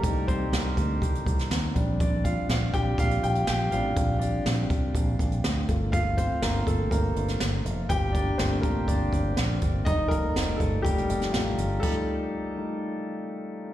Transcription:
<<
  \new Staff \with { instrumentName = "Grand piano" } { \time 4/4 \key g \minor \tempo 4 = 122 << { <bes bes'>8 <c' c''>4. r2 | <d' d''>8 <f' f''>8 <f' f''>8 <g' g''>8 <f' f''>8 <g' g''>8 <g' g''>8 <f' f''>8~ | <f' f''>8 <d' d''>4. r2 | <f' f''>8 <c' c''>8 <bes bes'>8 a'8 <bes bes'>8 r4. |
<g' g''>8 <d' d''>8 <c' c''>8 <bes bes'>8 <d' d''>8 r4. | <ees' ees''>8 <bes bes'>4 <a a'>8 <g g'>4 <f f'>4 | a'2. r4 | } \\ { <g c' ees'>4. r2 <g c' d'>8~ | <g c' d'>4. <g c' d'>8 r4. <g c' d'>8~ | <g c' d'>4 <g c' d'>8 r2 <a bes f'>8~ | <a bes f'>4. <a bes f'>8 r2 |
r4 <a bes f'>2. | r8 <g ees' a'>4. r2 | <g a ees'>4. <g a ees'>8 r2 | } >> }
  \new Staff \with { instrumentName = "Fingered electric bass" } { \clef bass \time 4/4 \key g \minor c,4 c,8 d,8 c,8 c,8 ees,8 bes,,8~ | bes,,4 bes,,8 bes,,8 bes,,8 bes,,8 bes,,8 a,,8 | bes,,4 bes,,8 c,8 bes,,8 bes,,8 d,8 g,,8~ | g,,4 g,,8 g,,8 g,,8 g,,8 g,,8 f,,8 |
g,,4 g,,8 a,,8 g,,8 g,,8 bes,,8 g,,8 | f,,4 f,,8 g,,8 f,,8 f,,8 a,,8 g,,8 | r1 | }
  \new DrumStaff \with { instrumentName = "Drums" } \drummode { \time 4/4 <hh bd>8 <hh bd>8 <hh sn>8 <hh bd>8 <hh bd>16 hh16 <hh bd>16 <hh sn>16 <hh sn>8 <hh bd>8 | <hh bd>8 <hh bd>8 <hh sn>8 <hh bd>8 <hh bd>16 hh16 hh16 hh16 <hh sn>8 hh8 | <hh bd>8 hh8 <hh sn>8 <hh bd>8 <hh bd>8 <hh bd>16 hh16 <hh sn>8 <hh bd>8 | <hh bd>8 <hh bd>8 <hh sn>8 <hh bd>8 <hh bd>8 hh16 <hh sn>16 <hh sn>8 hh8 |
<hh bd>8 <hh bd>8 <hh sn>8 <hh bd>8 <hh bd>8 <hh bd>8 <hh sn>8 <hh bd>8 | <hh bd>8 <hh bd>8 <hh sn>8 <hh bd>8 <hh bd>16 hh16 hh16 <hh sn>16 <hh sn>8 hh8 | <cymc bd>4 r4 r4 r4 | }
>>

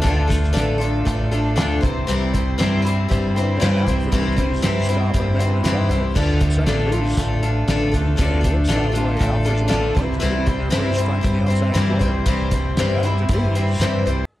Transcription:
<<
  \new Staff \with { instrumentName = "Twelve-string acoustic guitar" } { \time 4/4 \key d \minor \tempo 4 = 118 <d a d' f' a'>8 <d' f' a'>8 <d a d' f' a'>8 <d' f' a'>8 <a d' f' a'>8 <d' f' a'>8 <d a d' f' a'>8 <g c' e' c''>8 | <c e g c' e' c''>8 <g c' e' c''>8 <c e g c' e' c''>8 <g c' e' c''>8 <g c' e' c''>8 <g c' e' c''>8 <c e g c' e' c''>8 <g c' e' c''>8 | <c e g c' e' c''>8 <g c' e' c''>8 <c e g c' e' c''>8 <g c' e' c''>8 <g c' e' c''>8 <g c' e' c''>8 <c e g c' e' c''>8 <g c' e' c''>8 | <d a d' f' a'>8 <d' f' a'>8 <d a d' f' a'>8 <d' f' a'>8 <a d' f' a'>8 <d' f' a'>8 <d a d' f' a'>8 <d' f' a'>8 |
<d a d' f' a'>8 <d' f' a'>8 <d a d' f' a'>8 <d' f' a'>8 <a d' f' a'>8 <d' f' a'>8 <d a d' f' a'>8 <g c' e' c''>8 | <c e g c' e' c''>8 <g c' e' c''>8 <c e g c' e' c''>8 <g c' e' c''>8 <g c' e' c''>8 <g c' e' c''>8 <c e g c' e' c''>8 <g c' e' c''>8 | <c e g c' e' c''>8 <g c' e' c''>8 <c e g c' e' c''>8 <g c' e' c''>8 <g c' e' c''>8 <g c' e' c''>8 <c e g c' e' c''>8 <g c' e' c''>8 | }
  \new Staff \with { instrumentName = "Clean electric guitar" } { \time 4/4 \key d \minor <d a d'>8 a8 d'8 f'8 a8 d'8 d8 c8 | c8 g8 c'8 e'8 g8 c'8 e8 g8 | c8 g8 c'8 e'8 g8 c'8 e8 g8 | d8 a8 d'8 f'8 a8 d'8 d8 a8 |
d8 a8 d'8 f'8 a8 d'8 d8 c8 | c8 g8 c'8 e'8 g8 c'8 e8 g8 | c8 g8 c'8 e'8 g8 c'8 e8 g8 | }
  \new Staff \with { instrumentName = "Fingered electric bass" } { \clef bass \time 4/4 \key d \minor d,4 a,,4 a,,4 d,8 c,8 | c,4 g,4 g,4 g,8 c,8 | c,4 g,4 g,4 g,8 c,8 | d,4 a,,4 a,,4 a,,8 d,8 |
d,4 a,,4 a,,4 a,,8 c,8 | c,4 g,4 g,4 g,8 c,8 | c,4 g,4 g,4 g,8 c,8 | }
  \new DrumStaff \with { instrumentName = "Drums" } \drummode { \time 4/4 <hh bd>8 <hh bd>8 <hh sn>8 hh8 <hh bd>8 hh8 <hh sn>8 <hh bd>8 | hh8 <hh bd>8 <hh sn>8 hh8 <hh bd>8 hh8 <hh sn>8 <hh bd>8 | <hh bd>8 <hh bd sn>8 <hh sn>8 hh8 <hh bd>8 hh8 <hh sn>8 hh8 | <cymc bd>8 <hh bd sn>8 <hh sn>8 hh8 <hh bd>8 hh8 <hh sn>8 <hh bd>8 |
<hh bd>8 <hh bd sn>8 <hh sn>8 hh8 <hh bd>8 hh8 <hh sn>8 <hh bd>8 | hh8 <hh bd>8 <hh sn>8 hh8 <hh bd>8 hh8 <hh sn>8 <hh bd>8 | <hh bd>8 <hh bd>8 <hh sn>8 hh8 <hh bd>8 hh8 <hh sn>8 hh8 | }
>>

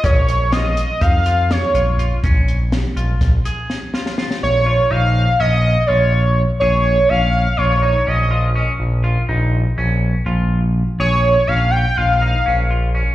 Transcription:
<<
  \new Staff \with { instrumentName = "Analog synth lead" } { \time 9/8 \key bes \minor \tempo 4. = 82 des''4 ees''4 f''4 des''4 r8 | r1 r8 | des''4 f''4 ees''4 des''4 r8 | des''4 f''4 des''4 ees''4 r8 |
r1 r8 | des''4 f''8 g''8 f''4. r4 | }
  \new Staff \with { instrumentName = "Clean electric guitar" } { \time 9/8 \key bes \minor des'4 f'4 ees'8 f'4 f'8 f'8 | des'4 r8 f'4 aes'4 f'8 f'8 | r8 f'8 ees'4 des'4 f'4 r8 | aes'4 des'4 f'8 ees'8 des'8 f'8 des'8 |
r8 f'8 ees'4 des'4 f'4 r8 | aes'4 des'4 f'8 ees'8 des'8 f'8 des'8 | }
  \new Staff \with { instrumentName = "Analog synth bass" } { \clef bass \time 9/8 \key bes \minor bes,,2 f,4. bes,,4 | bes,,4. bes,,8 bes,,8 r2 | bes,,4 bes,,4 bes,,4 bes,,4. | bes,,4 bes,,4 bes,,4 bes,,4. |
bes,,4 bes,,4 bes,,4 bes,,4. | bes,,4 bes,,4 bes,,4 bes,,4. | }
  \new DrumStaff \with { instrumentName = "Drums" } \drummode { \time 9/8 <hh bd>8 hh8 <hh sn>8 hh8 <hh bd>8 hh8 <hh sn>8 hh8 hh8 | <hh bd>8 hh8 <hh sn>8 hh8 <hh bd sn>8 hh8 sn8 sn16 sn16 sn16 sn16 | r4 r4 r4 r4. | r4 r4 r4 r4. |
r4 r4 r4 r4. | r4 r4 r4 r4. | }
>>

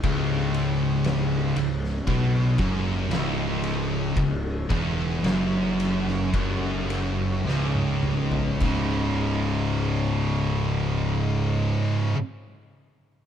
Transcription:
<<
  \new Staff \with { instrumentName = "String machine" } { \clef bass \time 4/4 \key cis \minor \tempo 4 = 54 <cis gis dis'>1~ | <cis gis dis'>1 | <cis gis dis'>1 | }
  \new Staff \with { instrumentName = "Distorted electric guitar" } { \clef bass \time 4/4 \key cis \minor cis,4. cis,8 b,8 fis,8 cis,4 | cis,8 e,8 fis,4 fis,4 cis,4 | <cis, gis, cis>1 | }
  \new Staff \with { instrumentName = "Distorted electric guitar" } { \clef bass \time 4/4 \key cis \minor cis,4. cis,8 b,8 fis,8 cis,4 | cis,8 e,8 fis,4 fis,4 cis,4 | <cis, gis, cis>1 | }
  \new Staff \with { instrumentName = "Distorted electric guitar" } { \clef bass \time 4/4 \key cis \minor cis,4. cis,8 b,8 fis,8 cis,4 | cis,8 e,8 fis,4 fis,4 cis,4 | <cis, gis, cis>1 | }
  \new Staff \with { instrumentName = "Fingered electric bass" } { \clef bass \time 4/4 \key cis \minor cis,,4. cis,,8 b,,8 fis,,8 cis,,4 | cis,,8 e,,8 fis,,4 fis,,4 cis,,4 | cis,,1 | }
  \new DrumStaff \with { instrumentName = "Drums" } \drummode { \time 4/4 <bd cymr>8 cymr8 <cymr sn>8 cymr16 sn16 <bd cymr>8 <bd cymr>8 <cymr sn>8 cymr8 | <bd cymr>8 <bd cymr>8 <cymr sn>8 cymr16 sn16 <bd cymr>8 cymr8 sn16 tommh16 toml16 tomfh16 | <cymc bd>4 r4 r4 r4 | }
>>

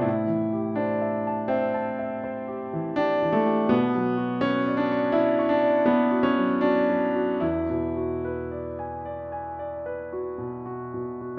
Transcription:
\new Staff \with { instrumentName = "Grand piano" } { \time 5/4 \key a \phrygian \tempo 4 = 81 << { \tuplet 3/2 { a,8 e8 g'8 c''8 e''8 a''8 e''8 a''8 e''8 c''8 g'8 e8 g'8 e8 g'8 } | \key e \mixolydian \tuplet 3/2 { b,8 fis8 fis'8 b'8 d''8 cis'''8 d''8 cis'''8 d''8 b'8 fis'8 fis8 fis'8 fis8 fis'8 } | \tuplet 3/2 { e,8 b,8 fis'8 b'8 d''8 gis''8 d''8 gis''8 d''8 b'8 fis'8 b,8 fis'8 b,8 fis'8 } | } \\ { e'4 d'4 c'4. r8 d'8 a8 | b4 cis'8 d'8 e'8 d'8 b8 cis'8 d'4 | e'1 r4 | } >> }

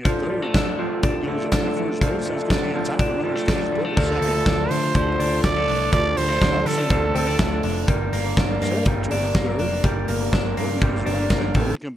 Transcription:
<<
  \new Staff \with { instrumentName = "Trumpet" } { \time 4/4 \key d \phrygian \tempo 4 = 123 r1 | r1 | a'4. c''4. d''4 | d''8 c''4 a'2 r8 |
r1 | r1 | }
  \new Staff \with { instrumentName = "Clean electric guitar" } { \time 4/4 \key d \phrygian <f d' f' a'>8. <d' f' a'>8. <d f d' f' a'>4 <f d' f' a'>8. <d' f' a'>8. | <f d' f' a'>8. <d' f' a'>8. <d f d' f' a'>4 <f d' f' a'>8. <d' f' a'>8. | <f d' f' a'>8. <d' f' a'>8 <d' f' a'>8. <d f d' f' a'>8. <d' f' a'>8 <d' f' a'>8. | <f d' f' a'>8. <d' f' a'>8 <d' f' a'>8. <d f d' f' a'>8. <d' f' a'>8 <d' f' a'>8. |
<g bes d' bes'>8. <g bes d' bes'>8 <g bes d' bes'>8. <g, d g bes d' bes'>8. <g bes d' bes'>8 <g bes d' bes'>8. | <g bes d' bes'>8. <g bes d' bes'>8 <g bes d' bes'>8. <g, d g bes d' bes'>8. <g bes d' bes'>8 <g bes d' bes'>16 <a c' ees' a'>8 | }
  \new Staff \with { instrumentName = "Clean electric guitar" } { \time 4/4 \key d \phrygian f8 g16 a16 d'8 f8 d'8 a8 d'8 a8 | f8 a8 d'8 f8 d'8 g16 a16 d'8 g16 a16 | f8 a8 d'8 a8 f8 d'8 g16 a16 d'8 | f8 g16 a16 d'8 g16 a16 f8 c'16 d'16 a8 d'8 |
g8 bes8 d'8 bes8 g8 d'8 bes8 d'8 | g8 bes8 d'8 bes8 g8 d'8 bes8 ees8 | }
  \new Staff \with { instrumentName = "Picked electric bass" } { \clef bass \time 4/4 \key d \phrygian r1 | r1 | d,8 d,8 d,8 d8 d,8 d,8 d,8 c,8 | d,8 d,8 d,8 d8 d,8 d,8 d,8 f,,8 |
g,,8 g,,8 g,,8 g,8 g,,8 g,,8 g,,8 f,,8 | g,,8 g,,8 g,,8 g,8 g,,8 g,,8 g,,8 a,,8 | }
  \new DrumStaff \with { instrumentName = "Drums" } \drummode { \time 4/4 <hh bd>4 <hh bd sn>4 <hh bd>4 <hh bd sn>4 | <hh bd>4 <hh bd sn>4 <hh bd>4 <hh bd sn>4 | <cymc bd>8 hho8 <bd sn>8 hho8 <hh bd>8 hho8 <hh bd sn>8 hho8 | <hh bd>8 hho8 <hh bd sn>8 hho8 <hh bd>8 hho8 <hh bd sn>8 hho8 |
<hh bd>8 hho8 <hh bd sn>8 hho8 <hh bd>8 hho8 <hh bd sn>8 hho8 | <hh bd>8 hho8 <hh bd sn>8 hho8 <hh bd>8 hho8 <hh bd sn>8 <hho bd>8 | }
>>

